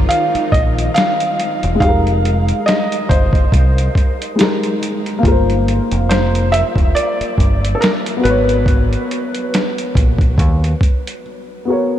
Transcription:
Already playing: string machine D#3 G#3 D#4 F4, upright piano F3 C4 D#4 A#4, felt piano D5
0.09 felt piano F5, closed hi-hat
0.35 muted fingered electric bass stroke, closed hi-hat
0.52 fingered electric bass A#1, felt piano D#5, kick, closed hi-hat
0.78 closed hi-hat
0.94 felt piano F5, snare, closed hi-hat
1.20 closed hi-hat
1.40 closed hi-hat
1.63 fingered electric bass E1, closed hi-hat
1.75 upright piano G#3
1.79 fingered electric bass F1, upright piano D#4, felt piano F5, kick, closed hi-hat
1.84 upright piano G4
1.88 upright piano A#4
2.07 closed hi-hat
2.25 closed hi-hat
2.48 closed hi-hat
2.66 felt piano D#5, snare, closed hi-hat
2.92 closed hi-hat
3.09 fingered electric bass G1, felt piano C5, kick, closed hi-hat
3.33 kick, closed hi-hat
3.52 fingered electric bass C2, kick, closed hi-hat
3.78 closed hi-hat
3.95 kick, closed hi-hat
4.22 closed hi-hat
4.35 upright piano G#3 D#4, closed hi-hat
4.40 upright piano G4 A#4, snare
4.63 closed hi-hat
4.83 closed hi-hat
5.06 closed hi-hat
5.19 upright piano A#3
5.23 fingered electric bass G1, upright piano F4, kick, closed hi-hat
5.27 upright piano A#4
5.32 upright piano C5
5.50 closed hi-hat
5.68 closed hi-hat
5.91 fingered electric bass F1, closed hi-hat
6.09 felt piano C5, snare, closed hi-hat
6.35 closed hi-hat
6.52 felt piano E5, closed hi-hat
6.76 fingered electric bass E1, kick, closed hi-hat
6.95 felt piano D5, closed hi-hat
7.21 muted fingered electric bass stroke, closed hi-hat
7.38 fingered electric bass G1, kick, closed hi-hat
7.65 closed hi-hat
7.75 felt piano A4
7.81 felt piano A#4, snare, closed hi-hat
8.06 closed hi-hat
8.17 upright piano B3
8.21 fingered electric bass G#1, upright piano F#4, felt piano B4
8.25 upright piano B4, closed hi-hat
8.29 upright piano C#5
8.49 closed hi-hat
8.66 kick, closed hi-hat
8.93 closed hi-hat
9.11 closed hi-hat
9.35 closed hi-hat
9.54 snare, closed hi-hat
9.78 closed hi-hat
9.95 fingered electric bass A#1, kick, closed hi-hat
10.18 kick, closed hi-hat
10.38 fingered electric bass D#2, kick, closed hi-hat
10.64 closed hi-hat
10.81 kick, closed hi-hat
11.07 closed hi-hat
11.65 upright piano B3 F#4
11.70 upright piano A#4 C#5

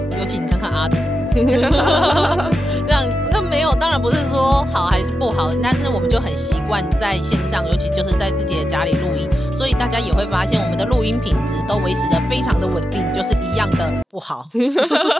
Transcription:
Already playing: picked electric bass G1, clean electric guitar F#3 B3 D4, tine electric piano D4 F#4 A4 B4, soft synth lead D5
0.11 clean electric guitar G2 F#3 B3 D4, soft synth lead F#5, closed hi-hat
0.32 closed hi-hat
0.51 clean electric guitar F#3 B3 D4, soft synth lead E5, kick, closed hi-hat
0.71 picked electric bass G1, closed hi-hat
0.91 picked electric bass G1, clean electric guitar G2 F#3 B3 D4, snare, closed hi-hat
1.31 picked electric bass F#1, clean electric guitar F#3 B3 D4, soft synth lead D5, kick, closed hi-hat
1.52 closed hi-hat
1.70 picked electric bass F#1, clean electric guitar F#3 B3 D4, tine electric piano D4 F#4 A4 B4, soft synth lead C#5, kick, closed hi-hat
2.11 picked electric bass F#1, clean electric guitar F#3 B3 D4, soft synth lead D5, closed hi-hat
2.32 closed hi-hat
2.52 picked electric bass G1, clean electric guitar G2 F#3 B3 D4, snare, closed hi-hat
2.91 picked electric bass G1, clean electric guitar F#3 B3 D4, soft synth lead E5, kick, snare, closed hi-hat
3.11 closed hi-hat
3.31 picked electric bass F#1, clean electric guitar F#2 E3 B3 C#4, tine electric piano E4 F#4 B4 C#5, kick, closed hi-hat
3.71 clean electric guitar E3 B3 C#4, kick, closed hi-hat
3.92 picked electric bass F#1, closed hi-hat
4.11 picked electric bass E1, clean electric guitar F#2 E3 B3 C#4, soft synth lead E5, snare, closed hi-hat
4.52 picked electric bass E1, clean electric guitar E3 B3 C#4, kick, closed hi-hat
4.72 closed hi-hat
4.91 picked electric bass E1, clean electric guitar F#2 E3 B3 C#4, tine electric piano E4 F#4 B4 C#5, soft synth lead B4, kick, closed hi-hat
5.11 closed hi-hat
5.31 picked electric bass F#1, clean electric guitar E3 B3 C#4, closed hi-hat
5.51 closed hi-hat
5.71 picked electric bass F#1, clean electric guitar F#2 E3 B3 C#4, snare, closed hi-hat
6.11 picked electric bass E1, clean electric guitar E3 B3 C#4, soft synth lead C#5, kick, closed hi-hat
6.31 closed hi-hat
6.50 picked electric bass D2, clean electric guitar D3 F#3 A3 C#4, tine electric piano E4 F#4 A4 C#5, soft synth lead F#5, kick, closed hi-hat
6.91 clean electric guitar F#3 A3 C#4, soft synth lead E5, kick, closed hi-hat
7.12 picked electric bass D2, closed hi-hat
7.32 picked electric bass C#2, clean electric guitar F#3 A3 C#4, snare, closed hi-hat
7.72 picked electric bass C#2, clean electric guitar F#3 A3, soft synth lead D5, kick, closed hi-hat
7.92 closed hi-hat
8.11 picked electric bass C#2, clean electric guitar F#3 A3 C#4, tine electric piano E4 F#4 A4 C#5, soft synth lead C#5, kick, closed hi-hat
8.51 picked electric bass D2, clean electric guitar F#3 A3 C#4, closed hi-hat
8.72 closed hi-hat
8.91 picked electric bass D2, clean electric guitar D3 F#3 A3 C#4, snare, closed hi-hat
9.13 closed hi-hat
9.32 picked electric bass B1, clean electric guitar F#3 A3, soft synth lead D5, kick, snare, closed hi-hat
9.52 closed hi-hat
9.71 picked electric bass B1, clean electric guitar B2 F#3 A3 D4, tine electric piano D4 F#4 A4 C#5, soft synth lead F#5, kick, closed hi-hat
10.12 clean electric guitar F#3 A3 D4, soft synth lead E5, kick, closed hi-hat
10.32 picked electric bass B1, closed hi-hat
10.51 picked electric bass A1, clean electric guitar B2 F#3 A3 D4, snare, closed hi-hat
10.92 picked electric bass A1, clean electric guitar F#3 A3 D4, soft synth lead D5, kick, closed hi-hat
11.12 closed hi-hat
11.31 picked electric bass A1, clean electric guitar B2 F#3 A3, tine electric piano C#4 F#4 A4 C#5, soft synth lead A5, kick, closed hi-hat
11.35 clean electric guitar D4, tine electric piano D4
11.71 picked electric bass B1, clean electric guitar F#3 A3 D4, closed hi-hat
11.92 closed hi-hat
12.12 picked electric bass B1, clean electric guitar B2 F#3 A3 D4, snare, closed hi-hat
12.51 picked electric bass G1, clean electric guitar F#3 B3 D4, tine electric piano D4 F#4 A4 B4, soft synth lead D5, kick, open hi-hat
12.71 closed hi-hat
12.92 clean electric guitar G2 F#3 B3 D4, soft synth lead F#5, closed hi-hat
13.31 clean electric guitar F#3 B3 D4, soft synth lead E5, kick, closed hi-hat
13.52 picked electric bass G1, closed hi-hat
13.71 picked electric bass G1, clean electric guitar G2 F#3 B3 D4, snare, closed hi-hat

